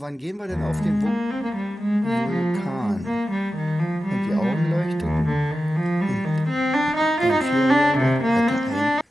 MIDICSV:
0, 0, Header, 1, 2, 480
1, 0, Start_track
1, 0, Key_signature, -3, "major"
1, 0, Tempo, 565504
1, 430, Time_signature, 3, 2, 24, 8
1, 891, Tempo, 500000
1, 3291, Tempo, 488202
1, 7131, Tempo, 508906
1, 8597, End_track
2, 0, Start_track
2, 0, Title_t, "Cello"
2, 0, Program_c, 0, 42
2, 427, Note_on_c, 0, 39, 77
2, 663, Note_off_c, 0, 39, 0
2, 664, Note_on_c, 0, 56, 71
2, 889, Note_off_c, 0, 56, 0
2, 901, Note_on_c, 0, 58, 72
2, 1136, Note_on_c, 0, 60, 74
2, 1138, Note_off_c, 0, 58, 0
2, 1254, Note_off_c, 0, 60, 0
2, 1257, Note_on_c, 0, 58, 67
2, 1371, Note_off_c, 0, 58, 0
2, 1377, Note_on_c, 0, 55, 64
2, 1607, Note_off_c, 0, 55, 0
2, 1617, Note_on_c, 0, 56, 76
2, 1849, Note_off_c, 0, 56, 0
2, 1852, Note_on_c, 0, 58, 81
2, 2089, Note_off_c, 0, 58, 0
2, 2089, Note_on_c, 0, 53, 76
2, 2324, Note_on_c, 0, 55, 65
2, 2329, Note_off_c, 0, 53, 0
2, 2568, Note_on_c, 0, 56, 68
2, 2571, Note_off_c, 0, 55, 0
2, 2645, Note_off_c, 0, 56, 0
2, 2816, Note_on_c, 0, 58, 74
2, 3049, Note_off_c, 0, 58, 0
2, 3057, Note_on_c, 0, 55, 74
2, 3287, Note_off_c, 0, 55, 0
2, 3294, Note_on_c, 0, 51, 76
2, 3528, Note_off_c, 0, 51, 0
2, 3532, Note_on_c, 0, 53, 77
2, 3771, Note_off_c, 0, 53, 0
2, 3777, Note_on_c, 0, 55, 70
2, 4006, Note_off_c, 0, 55, 0
2, 4015, Note_on_c, 0, 56, 73
2, 4128, Note_on_c, 0, 55, 74
2, 4130, Note_off_c, 0, 56, 0
2, 4245, Note_off_c, 0, 55, 0
2, 4250, Note_on_c, 0, 51, 74
2, 4494, Note_off_c, 0, 51, 0
2, 4494, Note_on_c, 0, 53, 80
2, 4739, Note_off_c, 0, 53, 0
2, 4744, Note_on_c, 0, 39, 92
2, 4978, Note_off_c, 0, 39, 0
2, 4984, Note_on_c, 0, 50, 77
2, 5216, Note_off_c, 0, 50, 0
2, 5221, Note_on_c, 0, 51, 73
2, 5458, Note_off_c, 0, 51, 0
2, 5469, Note_on_c, 0, 53, 86
2, 5703, Note_off_c, 0, 53, 0
2, 5707, Note_on_c, 0, 55, 80
2, 5944, Note_off_c, 0, 55, 0
2, 5945, Note_on_c, 0, 51, 90
2, 6181, Note_on_c, 0, 60, 94
2, 6182, Note_off_c, 0, 51, 0
2, 6413, Note_off_c, 0, 60, 0
2, 6421, Note_on_c, 0, 62, 100
2, 6645, Note_on_c, 0, 63, 97
2, 6656, Note_off_c, 0, 62, 0
2, 6881, Note_on_c, 0, 65, 92
2, 6882, Note_off_c, 0, 63, 0
2, 6998, Note_on_c, 0, 63, 90
2, 7003, Note_off_c, 0, 65, 0
2, 7113, Note_on_c, 0, 60, 93
2, 7121, Note_off_c, 0, 63, 0
2, 7353, Note_off_c, 0, 60, 0
2, 7363, Note_on_c, 0, 62, 98
2, 7616, Note_off_c, 0, 62, 0
2, 7621, Note_on_c, 0, 48, 106
2, 7864, Note_off_c, 0, 48, 0
2, 7864, Note_on_c, 0, 58, 94
2, 8097, Note_off_c, 0, 58, 0
2, 8098, Note_on_c, 0, 60, 83
2, 8329, Note_on_c, 0, 62, 94
2, 8335, Note_off_c, 0, 60, 0
2, 8562, Note_off_c, 0, 62, 0
2, 8566, Note_on_c, 0, 63, 98
2, 8597, Note_off_c, 0, 63, 0
2, 8597, End_track
0, 0, End_of_file